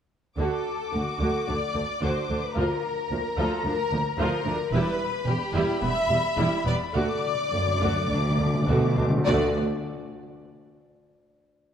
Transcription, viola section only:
0.38 0.64 D3 soft
0.38 0.64 F#4 medium
0.93 1.01 D3 soft
0.93 1.01 A3 soft
1.20 1.46 D3 soft
1.20 1.46 F#4 soft
1.48 1.56 D3 soft
1.48 1.56 D4 soft
1.74 1.83 D3 soft
1.74 1.82 A3 soft
2.02 2.28 D3 soft
2.02 2.28 F#4 medium
2.30 2.38 D3 soft
2.30 2.38 D4 soft
2.56 2.82 F3 soft
2.56 2.82 F4 medium
3.11 3.19 F3 soft
3.11 3.19 A#3 soft
3.38 3.63 F3 medium
3.38 3.63 F4 medium
3.66 3.74 F3 soft
3.66 3.74 D4 soft
3.92 4.00 F3 soft
3.92 4.00 A#3 soft
4.20 4.44 F3 medium
4.20 4.44 F4 medium
4.46 4.54 F3 soft
4.46 4.54 D4 medium
4.73 4.98 G3 medium
4.73 4.98 E4 medium
5.27 5.35 G3 soft
5.55 5.81 G3 medium
5.55 5.81 E4 medium
5.82 5.91 G3 soft
5.82 5.90 B3 medium
6.11 6.19 G3 soft
6.38 6.65 G3 medium
6.38 6.65 E4 medium
6.66 6.75 G3 medium
6.66 6.74 B3 medium
6.95 7.22 A3 medium
6.95 7.22 F#4 medium
7.54 7.62 A3 soft
7.80 8.08 A3 medium
7.80 8.08 F#4 medium
8.10 8.18 A3 soft
8.10 8.18 D4 soft
8.39 8.48 A3 soft
8.69 8.96 A3 medium
8.69 8.96 F#4 medium
8.98 9.06 A3 soft
8.98 9.06 D4 medium
9.27 9.60 A3 medium
9.27 9.60 F#4 medium

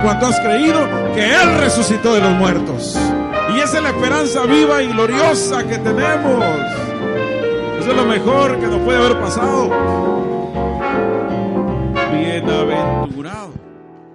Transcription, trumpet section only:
0.00 0.26 A4 medium
0.00 0.26 C5 medium
0.00 0.26 D5 medium
0.00 0.26 F#5 medium
0.67 0.84 G4 medium
0.67 0.84 A#4 medium
0.67 0.84 D5 medium
0.67 0.84 F5 medium
1.43 1.81 G4 medium
1.43 1.81 A#4 medium
1.43 1.81 D5 medium
1.43 1.81 F5 medium
2.19 2.36 G#4 medium
2.19 2.36 C5 medium
2.19 2.36 D#5 medium
2.19 2.36 F5 medium
2.95 3.33 G#4 medium
2.95 3.32 A#4 medium
2.95 3.33 D5 medium
2.95 3.33 G5 medium
3.33 3.50 G4 medium
3.33 3.50 A#4 medium
3.33 3.50 C5 medium
3.33 3.50 D#5 medium
4.47 4.64 G4 medium
4.47 4.64 A#4 medium
4.47 4.64 C5 medium
4.47 4.64 D#5 medium
5.10 5.19 G4 medium
5.10 5.19 A#4 medium
5.10 5.19 C5 medium
5.10 5.19 D#5 medium
6.00 6.17 F4 medium
6.00 6.17 A4 medium
6.00 6.17 C5 medium
6.00 6.17 D#5 medium
7.90 8.07 F#4 medium
7.90 8.07 G#4 medium
7.90 8.07 B4 medium
7.90 8.07 D#5 medium
8.91 9.39 D4 medium
8.91 9.39 F4 medium
8.91 9.39 B4 medium
8.91 9.39 C#5 medium
10.80 11.28 C#4 medium
10.80 11.28 F4 medium
10.80 11.28 G4 medium
10.80 11.28 A4 medium
11.95 12.03 F4 medium
11.95 12.03 G4 medium
11.95 12.03 A4 medium
11.95 12.03 C#5 medium

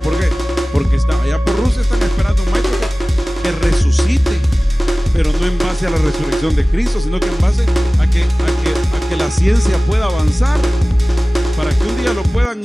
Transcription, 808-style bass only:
0.00 0.51 A#1 loud
0.49 0.74 C2 loud
0.75 1.64 A#1 loud
1.65 2.18 F#1 loud
2.19 3.38 F#1 medium
3.37 3.62 G#1 medium
3.63 3.80 F#1 medium
3.81 4.52 C#2 loud
4.53 5.05 D#1 loud
5.06 6.26 D#1 loud
6.24 6.49 F1 loud
6.50 7.39 D#1 medium
7.40 7.93 B1 loud
7.94 9.13 B1 medium
9.11 9.37 C#2 loud
9.38 10.26 B1 medium
10.28 10.80 A#1 loud
10.81 12.00 A#1 medium
11.99 12.24 C2 loud
12.25 12.45 A#1 loud

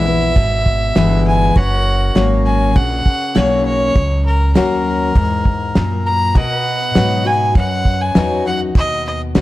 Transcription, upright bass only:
0.00 0.34 A#1 medium
0.36 0.94 G#1 loud
0.96 1.54 G1 medium
1.56 2.14 F#1 medium
2.16 2.74 G#1 medium
2.76 3.04 A#1 loud
3.06 muted upright bass stroke soft
3.36 3.94 B1 loud
3.96 4.54 C#2 medium
4.56 5.14 D#2 medium
5.16 5.74 E2 medium
5.76 6.34 F#2 loud
6.36 6.94 B2 medium
6.96 7.54 G#2 medium
7.55 8.13 F#2 loud
8.16 8.74 E2 medium
8.76 9.33 D#2 medium
9.35 9.42 C#2 medium

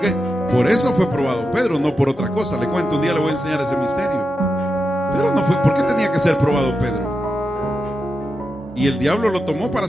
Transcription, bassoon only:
0.06 1.13 B3 medium
1.11 1.90 A#3 medium
2.18 3.32 G#3 medium
3.30 4.37 C#4 medium
4.38 6.50 C#4 medium
6.49 7.07 A#3 medium
7.05 8.49 G#3 medium
8.80 9.85 F#3 medium

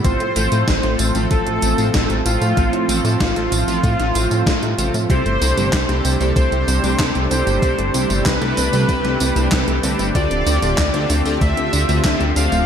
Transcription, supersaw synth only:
0.05 1.18 C5 loud
1.31 2.13 A4 loud
2.26 3.08 F4 loud
3.21 4.97 F4 loud
5.10 6.24 C5 loud
6.36 7.18 C5 loud
7.31 8.13 C5 loud
8.26 10.03 B4 loud
10.15 11.29 D5 loud
11.41 12.23 E5 loud
12.36 12.65 F5 loud

